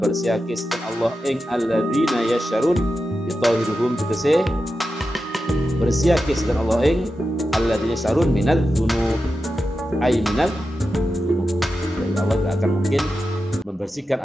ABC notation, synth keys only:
X:1
M:4/4
L:1/8
Q:"Swing 16ths" 1/4=88
K:Fmix
V:1 name="Synth keys"
[F,B,EG]4- [F,B,EG] [F,B,EG]3 | [F,B,EG]4- [F,B,EG] [F,B,EG]3 | [F,B,EG]4- [F,B,EG] [F,B,EG]3 | [F,B,EG]4- [F,B,EG] [F,B,EG]3 |
[G,CFA]4- [G,CFA] [G,CFA]3 |]